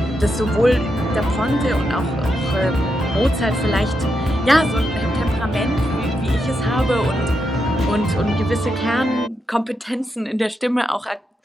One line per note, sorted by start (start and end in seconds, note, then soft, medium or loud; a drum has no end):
0.00 0.23 C3 medium
0.00 0.47 E5 medium
0.21 1.48 D2 medium
0.21 0.56 D2 medium
0.21 8.26 C4 medium
0.21 1.97 D4 medium
0.21 1.98 F4 medium
0.21 kick loud
0.21 floor tom medium
0.21 shaker medium
0.46 1.47 A3 medium
0.46 0.54 F5 medium
0.46 floor tom medium
0.46 shaker medium
0.60 0.99 F2 medium
0.60 mid tom medium
0.71 1.72 F4 medium
0.71 1.24 D5 medium
0.71 kick medium
0.71 shaker medium
0.97 1.21 A1 medium
0.97 3.00 C4 medium
0.97 floor tom medium
0.97 shaker medium
1.10 floor tom medium
1.22 1.99 D3 medium
1.22 1.94 C5 medium
1.22 kick medium
1.22 floor tom medium
1.22 shaker medium
1.35 1.70 D2 medium
1.48 1.99 A3 medium
1.48 mid tom medium
1.48 shaker medium
1.61 floor tom medium
1.73 1.85 A1 medium
1.73 1.99 F4 medium
1.73 kick loud
1.73 mid tom medium
1.73 shaker medium
1.85 floor tom medium
1.98 2.58 C2 medium
1.98 2.23 C3 medium
1.98 4.24 A#3 medium
1.98 4.24 E4 medium
1.98 floor tom medium
1.98 shaker medium
2.23 3.50 C3 medium
2.23 2.64 C5 medium
2.23 kick loud
2.23 floor tom medium
2.23 shaker medium
2.49 3.49 E4 medium
2.49 floor tom medium
2.49 shaker medium
2.61 3.01 C3 medium
2.61 3.01 A#4 medium
2.61 mid tom medium
2.74 3.75 C5 medium
2.74 kick medium
2.74 shaker medium
2.99 3.23 C2 medium
2.99 4.01 G4 medium
2.99 3.27 C5 medium
2.99 floor tom medium
2.99 shaker medium
3.12 floor tom medium
3.24 4.30 C4 medium
3.24 3.50 E5 loud
3.24 kick loud
3.24 floor tom medium
3.24 shaker medium
3.38 3.50 C2 medium
3.50 4.26 E4 medium
3.50 3.98 C5 medium
3.50 mid tom medium
3.50 shaker medium
3.63 3.86 A#1 medium
3.63 floor tom medium
3.76 4.30 C5 medium
3.76 kick loud
3.76 mid tom medium
3.76 shaker medium
3.88 floor tom medium
4.01 4.28 C3 medium
4.01 4.27 G4 medium
4.01 4.50 D5 medium
4.01 floor tom medium
4.01 shaker medium
4.26 4.61 D2 medium
4.26 5.53 D2 medium
4.26 6.01 D4 medium
4.26 6.01 F4 medium
4.26 kick loud
4.26 floor tom medium
4.26 shaker medium
4.52 5.51 A3 medium
4.52 4.79 D5 medium
4.52 floor tom medium
4.52 shaker medium
4.64 5.04 F2 medium
4.64 mid tom medium
4.77 5.77 F4 medium
4.77 5.29 C5 medium
4.77 kick medium
4.77 shaker medium
5.02 5.25 A1 medium
5.02 6.03 C4 medium
5.02 floor tom medium
5.14 floor tom medium
5.27 6.04 D3 medium
5.27 5.36 A4 medium
5.27 kick loud
5.27 floor tom medium
5.27 shaker medium
5.41 5.75 D2 medium
5.52 6.03 A3 medium
5.52 6.04 D5 medium
5.52 mid tom medium
5.52 shaker medium
5.65 floor tom medium
5.77 5.89 G1 medium
5.77 6.03 F4 medium
5.77 kick loud
5.77 mid tom medium
5.77 shaker medium
5.90 floor tom medium
6.02 6.62 C2 medium
6.02 6.28 C3 medium
6.02 8.28 A#3 medium
6.02 8.28 E4 medium
6.02 6.11 E5 medium
6.02 floor tom medium
6.02 shaker medium
6.28 7.55 C3 medium
6.28 6.76 D5 medium
6.28 kick loud
6.28 floor tom medium
6.28 shaker medium
6.54 7.53 E4 medium
6.54 shaker medium
6.65 7.05 C3 medium
6.65 mid tom medium
6.79 7.78 C5 medium
6.79 7.04 C5 medium
6.79 kick medium
6.79 shaker medium
7.03 7.27 C2 medium
7.03 8.04 G4 medium
7.03 8.01 A#4 medium
7.03 floor tom medium
7.03 mid tom medium
7.03 shaker medium
7.17 floor tom medium
7.28 8.30 C4 medium
7.28 kick medium
7.28 floor tom medium
7.28 shaker medium
7.41 7.53 C2 medium
7.54 8.30 E4 medium
7.54 mid tom medium
7.66 7.90 A#1 medium
7.66 floor tom medium
7.79 8.30 C5 medium
7.79 kick loud
7.79 snare medium
7.79 shaker medium
8.04 8.27 A1 medium
8.04 8.30 G4 medium
8.04 8.11 C5 medium
8.04 mid tom medium
8.04 shaker medium
8.16 floor tom medium
8.27 8.79 D2 medium
8.27 8.55 A2 medium
8.27 8.54 D3 loud
8.27 9.28 A3 medium
8.27 9.28 D4 medium
8.27 9.28 F4 medium
8.27 8.68 D5 medium
8.55 8.79 A2 medium
8.55 8.81 D3 medium
8.65 9.03 A4 medium
8.79 9.06 D2 medium
8.79 9.05 A2 medium
8.79 9.05 D3 medium
9.03 9.28 D2 medium
9.03 9.28 A2 medium
9.03 9.28 D3 medium
9.03 9.28 C5 medium